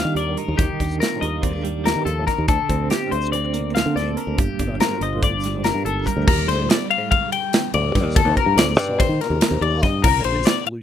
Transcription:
0.00 0.37 D#3 medium
0.00 1.63 G3 medium
0.00 0.63 D4 medium
0.00 0.63 F4 medium
0.00 0.18 A#4 medium
0.00 0.16 F5 medium
0.05 0.14 D#3 medium
0.15 0.35 D#2 medium
0.15 1.22 A#4 medium
0.15 0.38 D5 medium
0.15 closed hi-hat medium
0.37 0.56 D#3 medium
0.37 0.59 A#4 medium
0.37 closed hi-hat medium
0.48 0.58 D#2 medium
0.58 0.68 D#2 medium
0.58 2.05 D#3 medium
0.58 1.00 G4 medium
0.58 kick loud
0.58 closed hi-hat medium
0.80 0.99 D#2 medium
0.80 1.42 D4 medium
0.80 kick medium
0.80 closed hi-hat medium
1.00 2.90 F4 medium
1.00 1.22 A#4 medium
1.00 snare loud
1.00 closed hi-hat medium
1.21 1.92 D#2 medium
1.21 2.73 A#4 medium
1.21 1.43 D#5 medium
1.21 closed hi-hat medium
1.42 1.53 C4 medium
1.42 1.85 D5 medium
1.42 kick medium
1.42 closed hi-hat medium
1.53 2.48 D4 medium
1.63 1.84 G3 medium
1.63 closed hi-hat medium
1.84 2.06 G3 medium
1.84 2.05 A#4 medium
1.84 snare loud
1.84 closed hi-hat medium
1.96 2.05 D#3 medium
2.05 2.25 D#2 medium
2.05 2.26 F3 medium
2.05 2.27 A4 medium
2.05 closed hi-hat medium
2.27 2.48 D#3 medium
2.27 2.48 A#4 medium
2.27 kick medium
2.27 snare soft
2.27 closed hi-hat medium
2.38 2.48 D#2 medium
2.48 2.58 D2 medium
2.48 4.17 D3 medium
2.48 2.90 A4 medium
2.48 kick loud
2.48 closed hi-hat medium
2.69 2.89 D2 medium
2.69 3.32 C4 medium
2.69 kick medium
2.69 closed hi-hat medium
2.90 3.12 G4 medium
2.90 4.80 G4 medium
2.90 snare medium
2.90 closed hi-hat medium
3.12 3.82 D2 medium
3.12 3.32 C5 medium
3.12 3.96 C5 medium
3.12 closed hi-hat soft
3.32 3.74 C4 soft
3.32 3.74 D5 medium
3.32 closed hi-hat medium
3.54 5.06 A#3 medium
3.54 closed hi-hat medium
3.75 4.38 C4 medium
3.75 3.96 F5 medium
3.75 snare loud
3.75 closed hi-hat medium
3.86 3.95 D3 medium
3.96 4.15 D2 medium
3.96 4.39 A4 medium
3.96 4.17 D5 medium
3.96 snare soft
3.96 closed hi-hat soft
4.17 4.39 D3 medium
4.17 4.39 A#4 medium
4.17 closed hi-hat medium
4.27 4.37 D2 medium
4.38 4.48 G1 medium
4.38 6.05 G2 medium
4.38 4.80 G4 medium
4.38 kick loud
4.38 closed hi-hat medium
4.59 4.79 G1 medium
4.59 5.23 D4 medium
4.59 kick medium
4.59 closed hi-hat medium
4.80 6.25 F4 medium
4.80 5.02 A#4 medium
4.80 snare loud
4.80 closed hi-hat medium
5.01 5.71 G1 medium
5.01 5.86 C5 medium
5.01 5.23 D#5 medium
5.01 closed hi-hat medium
5.22 5.64 D4 medium
5.22 5.65 D5 medium
5.22 kick loud
5.22 closed hi-hat medium
5.43 8.17 G3 medium
5.43 snare soft
5.43 closed hi-hat medium
5.64 6.25 D4 medium
5.64 5.85 A#4 medium
5.64 snare medium
5.64 closed hi-hat medium
5.74 5.84 G2 medium
5.85 6.05 G1 medium
5.85 6.06 A4 medium
5.85 6.25 A#4 medium
5.85 closed hi-hat medium
6.06 6.28 G2 medium
6.06 6.26 A#4 medium
6.06 kick medium
6.06 closed hi-hat medium
6.17 6.26 D2 medium
6.27 6.47 D#2 medium
6.27 6.49 A#4 medium
6.27 kick loud
6.27 crash loud
6.48 6.67 D2 medium
6.48 6.69 C5 medium
6.48 snare soft
6.48 ride medium
6.69 6.90 D5 medium
6.69 snare loud
6.69 ride loud
6.91 7.10 F5 medium
6.91 ride medium
7.11 7.32 F5 medium
7.11 kick loud
7.11 ride loud
7.32 7.74 G5 medium
7.32 ride medium
7.53 snare loud
7.53 ride loud
7.74 7.93 D2 loud
7.74 8.16 D5 medium
7.74 ride medium
7.95 8.04 G2 medium
7.95 kick medium
7.95 snare soft
7.95 ride medium
8.04 8.24 D#2 loud
8.16 8.37 A4 loud
8.16 kick loud
8.16 ride loud
8.25 8.35 D#2 loud
8.37 8.58 A#4 medium
8.37 kick medium
8.37 ride medium
8.46 8.56 G2 medium
8.56 8.77 D2 medium
8.56 9.00 D5 medium
8.56 snare loud
8.56 ride loud
8.77 9.06 G2 loud
8.77 ride medium
9.00 9.21 C5 loud
9.00 kick loud
9.00 snare soft
9.00 ride loud
9.09 9.19 D#3 medium
9.21 9.63 A#4 medium
9.21 snare soft
9.21 ride medium
9.30 9.40 D#2 medium
9.41 snare loud
9.41 ride loud
9.51 9.61 D#2 medium
9.61 9.81 D#2 loud
9.61 9.82 D5 medium
9.61 ride medium
9.83 10.02 G2 medium
9.83 10.04 D#5 medium
9.83 kick medium
9.83 snare soft
9.83 ride medium
10.04 10.23 C2 loud
10.04 10.24 A#4 loud
10.04 kick loud
10.04 crash loud
10.24 10.44 A#1 medium
10.24 10.46 C5 medium
10.24 ride medium
10.46 10.67 D5 medium
10.46 snare loud
10.46 ride loud

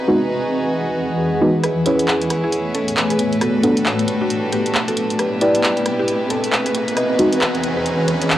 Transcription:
0.00 2.36 E3 medium
0.00 1.62 D#4 medium
0.00 1.62 F#4 medium
0.00 1.62 G#4 medium
0.00 1.64 G#4 medium
0.00 0.45 B4 medium
0.00 1.60 B4 medium
0.00 2.35 D#5 medium
0.00 2.36 F#5 medium
0.08 0.17 G#3 medium
0.08 0.17 B3 medium
0.08 0.17 D#4 medium
0.08 0.17 F#4 medium
1.41 1.50 G#3 medium
1.41 1.50 B3 medium
1.41 1.50 D#4 medium
1.41 1.50 F#4 loud
1.64 5.19 B3 medium
1.64 3.40 C#4 medium
1.64 3.40 E4 medium
1.64 3.40 G#4 medium
1.64 1.94 G#4 medium
1.64 5.16 B4 medium
1.64 1.94 B4 loud
1.64 cross-stick medium
1.64 closed hi-hat medium
1.64 riser medium
1.82 5.82 A3 medium
1.82 3.40 C#4 medium
1.82 3.40 E4 medium
1.82 3.40 G#4 medium
1.82 3.40 B4 medium
1.82 closed hi-hat loud
1.88 4.13 C#5 medium
1.99 closed hi-hat medium
2.06 3.41 G#5 medium
2.06 clap loud
2.22 closed hi-hat soft
2.30 cross-stick medium
2.30 closed hi-hat loud
2.44 2.66 E4 medium
2.44 2.66 G#4 medium
2.52 closed hi-hat medium
2.75 2.97 C#4 medium
2.75 2.97 A4 medium
2.75 closed hi-hat medium
2.88 closed hi-hat medium
2.97 clap loud
3.10 3.32 G#4 medium
3.10 3.32 B4 medium
3.10 closed hi-hat soft
3.19 closed hi-hat loud
3.33 closed hi-hat soft
3.41 5.17 G3 medium
3.41 6.71 D4 medium
3.41 3.72 F#4 medium
3.41 5.17 F#4 medium
3.41 3.72 A4 medium
3.41 5.17 A4 medium
3.41 cross-stick medium
3.41 closed hi-hat medium
3.64 3.73 B3 medium
3.64 3.73 D4 medium
3.64 3.73 F#4 medium
3.64 3.73 A4 medium
3.64 closed hi-hat loud
3.77 closed hi-hat medium
3.86 clap loud
3.99 closed hi-hat soft
4.08 closed hi-hat loud
4.21 4.43 D4 medium
4.21 4.43 F#4 medium
4.30 closed hi-hat medium
4.52 4.74 B3 medium
4.52 4.74 G4 medium
4.52 closed hi-hat loud
4.66 closed hi-hat medium
4.75 clap loud
4.88 5.10 F#4 medium
4.88 5.10 A4 medium
4.88 closed hi-hat soft
4.97 closed hi-hat loud
5.10 closed hi-hat soft
5.19 6.75 C4 medium
5.19 6.73 E4 medium
5.19 5.50 G4 medium
5.19 6.73 G4 medium
5.19 5.50 B4 loud
5.19 8.37 B4 medium
5.19 cross-stick medium
5.19 closed hi-hat medium
5.24 7.57 B4 medium
5.41 6.74 E4 medium
5.41 6.74 G4 medium
5.41 6.74 B4 medium
5.41 6.74 D5 medium
5.41 closed hi-hat medium
5.55 closed hi-hat medium
5.63 clap loud
5.77 closed hi-hat soft
5.86 cross-stick medium
5.86 closed hi-hat loud
5.99 6.21 E4 medium
5.99 6.21 G4 medium
6.08 closed hi-hat medium
6.30 6.52 C4 medium
6.30 6.52 A4 medium
6.30 closed hi-hat loud
6.44 closed hi-hat medium
6.53 clap loud
6.66 6.88 G#4 medium
6.66 6.88 B4 medium
6.66 closed hi-hat soft
6.75 8.37 E3 medium
6.75 8.37 D#4 medium
6.75 8.37 F#4 medium
6.75 8.37 G#4 medium
6.75 closed hi-hat loud
6.88 8.37 G#4 medium
6.88 closed hi-hat soft
6.97 7.28 B4 medium
6.97 7.28 D#5 loud
6.97 cross-stick medium
6.97 closed hi-hat medium
7.19 7.28 G#3 medium
7.19 7.28 B3 medium
7.19 7.28 D#4 medium
7.19 7.28 F#4 loud
7.19 8.37 D#5 medium
7.19 closed hi-hat loud
7.33 closed hi-hat medium
7.41 clap loud
7.55 closed hi-hat soft
7.64 8.37 F#5 medium
7.64 closed hi-hat medium
7.77 7.99 G#4 medium
7.77 7.99 B4 medium
7.86 closed hi-hat medium
8.08 8.30 G#4 medium
8.08 8.30 B4 medium
8.08 closed hi-hat medium
8.22 closed hi-hat medium
8.30 clap loud

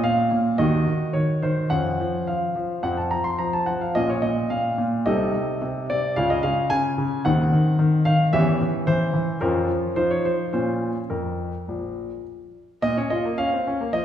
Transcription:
0.00 0.30 A#2 soft
0.00 0.55 C#4 soft
0.00 0.55 F4 soft
0.00 0.59 F5 medium
0.31 0.58 A#2 soft
0.58 0.86 D#2 soft
0.58 0.85 D#3 medium
0.58 1.66 D#4 soft
0.58 1.66 F#4 soft
0.58 1.14 D#5 medium
0.87 1.13 D#3 soft
1.13 1.42 D#3 soft
1.13 1.39 C#5 medium
1.42 1.70 D#3 soft
1.42 1.68 C5 medium
1.70 1.98 F2 soft
1.70 1.98 F3 soft
1.70 2.79 C#4 soft
1.70 2.79 F4 soft
1.70 2.27 F#5 medium
2.00 2.27 F3 soft
2.27 2.54 F3 soft
2.27 2.83 F5 soft
2.55 2.82 F3 soft
2.83 3.10 F2 soft
2.83 3.10 F3 soft
2.83 3.92 C4 soft
2.83 3.92 F4 soft
2.83 2.97 F#5 medium
2.97 3.11 A5 soft
3.11 3.38 F3 soft
3.11 3.25 A#5 medium
3.24 3.39 C6 medium
3.39 3.66 F3 soft
3.39 3.53 A#5 medium
3.53 3.67 A5 medium
3.66 3.94 F3 soft
3.66 3.81 F#5 medium
3.81 3.95 F5 soft
3.95 4.22 A#1 soft
3.95 4.21 A#2 soft
3.95 5.02 C#4 soft
3.95 5.02 F4 soft
3.95 4.09 D#5 medium
4.09 4.23 C#5 soft
4.22 4.49 A#2 soft
4.22 4.48 D#5 medium
4.50 4.77 A#2 soft
4.50 4.84 F5 medium
4.78 5.05 A#2 soft
5.06 5.33 C2 soft
5.06 5.32 C3 soft
5.06 6.13 D#4 soft
5.06 6.13 A4 soft
5.06 5.86 D#5 medium
5.34 5.60 C3 soft
5.62 5.89 C3 soft
5.90 6.16 C3 soft
5.90 6.17 D5 medium
6.16 6.43 C#2 soft
6.16 6.42 C#3 soft
6.16 7.21 C#4 soft
6.16 7.21 F4 soft
6.16 6.30 F5 medium
6.30 6.44 D#5 medium
6.43 6.69 C#3 soft
6.43 6.68 F5 medium
6.70 6.97 C#3 medium
6.70 7.21 G#5 medium
6.98 7.24 C#3 medium
7.25 7.52 D#2 soft
7.25 7.51 D#3 medium
7.25 8.29 C4 soft
7.25 8.29 D#4 soft
7.25 8.02 F#5 medium
7.52 7.77 D#3 soft
7.79 8.04 D#3 medium
8.05 8.32 D#3 medium
8.05 8.22 F5 medium
8.33 8.59 E2 soft
8.33 8.59 E3 medium
8.33 9.37 C#4 soft
8.33 9.36 G4 soft
8.33 8.65 E5 medium
8.61 8.86 E3 soft
8.87 9.12 E3 soft
8.87 9.41 C5 medium
9.14 9.40 E3 soft
9.41 9.67 F2 soft
9.41 9.67 F3 medium
9.41 9.92 C#4 soft
9.41 9.92 F4 soft
9.41 9.96 A#4 medium
9.69 9.95 F3 soft
9.96 10.24 F3 soft
9.96 10.49 D#4 soft
9.96 10.49 F4 soft
9.96 10.10 C5 medium
10.11 10.24 C#5 medium
10.25 10.53 F3 soft
10.25 10.50 C5 medium
10.53 10.93 A#2 soft
10.53 10.99 C#4 soft
10.53 10.99 F4 soft
10.53 10.87 C5 medium
11.10 11.51 F2 soft
11.10 12.21 A#4 soft
11.68 12.08 A#1 soft
12.82 12.96 A#2 medium
12.82 12.97 D#5 medium
12.97 13.11 C#4 soft
12.97 13.11 C#5 medium
13.10 13.26 F4 soft
13.10 13.35 D#5 medium
13.25 13.39 A#3 soft
13.38 13.53 C#4 soft
13.38 13.93 F5 medium
13.53 13.66 C4 soft
13.67 13.81 C#4 soft
13.81 13.95 A#3 soft
13.93 14.04 F3 soft
13.93 14.04 D#5 medium

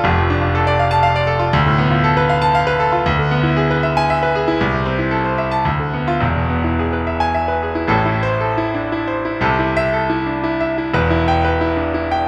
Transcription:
0.04 1.49 F1 loud
0.04 1.49 F2 loud
0.18 0.37 F3 medium
0.30 0.49 D4 loud
0.41 0.61 F4 medium
0.55 0.74 A4 loud
0.67 0.86 D5 loud
0.79 0.99 F5 loud
0.91 1.11 A5 loud
1.03 1.23 F5 loud
1.16 1.36 D5 loud
1.27 1.48 A4 loud
1.39 1.53 F4 loud
1.53 3.01 D2 loud
1.66 1.86 A2 medium
1.78 1.99 B3 medium
1.90 2.11 F4 medium
2.04 2.24 A4 loud
2.17 2.37 B4 loud
2.29 2.50 F5 loud
2.42 2.62 A5 loud
2.55 2.75 F5 loud
2.67 2.87 B4 loud
2.80 3.00 A4 loud
2.92 3.05 F4 medium
3.06 4.57 D2 loud
3.19 3.39 D3 medium
3.31 3.52 B3 medium
3.43 3.65 E4 medium
3.57 3.78 G#4 loud
3.71 3.91 B4 medium
3.83 4.04 E5 loud
3.97 4.17 G#5 loud
4.10 4.30 E5 loud
4.23 4.43 B4 medium
4.35 4.56 G#4 loud
4.48 4.60 E4 medium
4.61 5.62 C2 loud
4.73 4.94 C3 medium
4.85 5.06 C4 medium
4.99 5.20 E4 medium
5.11 5.32 A4 medium
5.25 5.46 C5 medium
5.38 5.60 E5 medium
5.51 5.65 A5 loud
5.65 6.20 D2 loud
5.79 6.02 D3 medium
5.93 6.16 B3 medium
6.08 6.22 F4 loud
6.21 7.84 E1 medium
6.21 7.85 E2 loud
6.36 6.59 B2 medium
6.50 6.73 B3 medium
6.64 6.87 E4 medium
6.79 7.01 G#4 medium
6.93 7.15 B4 medium
7.07 7.29 E5 medium
7.20 7.42 G#5 loud
7.34 7.56 E5 medium
7.48 7.70 B4 medium
7.62 7.84 G#4 medium
7.75 7.89 E4 medium
7.88 9.38 A1 loud
7.88 9.39 A2 loud
7.88 8.17 A4 loud
8.05 8.34 E4 medium
8.23 8.51 C5 loud
8.41 8.68 A4 medium
8.58 8.85 E4 medium
8.74 8.92 D4 medium
8.92 9.19 E4 medium
9.08 9.35 C5 medium
9.25 9.42 E4 medium
9.41 10.89 C2 loud
9.41 10.90 C3 loud
9.41 9.69 A4 loud
9.59 9.87 E4 medium
9.77 10.04 E5 loud
9.93 10.20 A4 medium
10.09 10.37 E4 medium
10.27 10.44 D4 medium
10.44 10.71 E4 medium
10.61 10.88 E5 medium
10.78 10.95 E4 medium
10.94 12.28 E1 loud
10.94 12.28 E2 loud
10.94 11.21 B4 loud
11.10 11.38 E4 medium
11.28 11.54 G5 loud
11.45 11.71 B4 medium
11.61 11.88 E4 medium
11.77 11.94 D4 medium
11.94 12.21 E4 medium
12.11 12.28 G5 loud

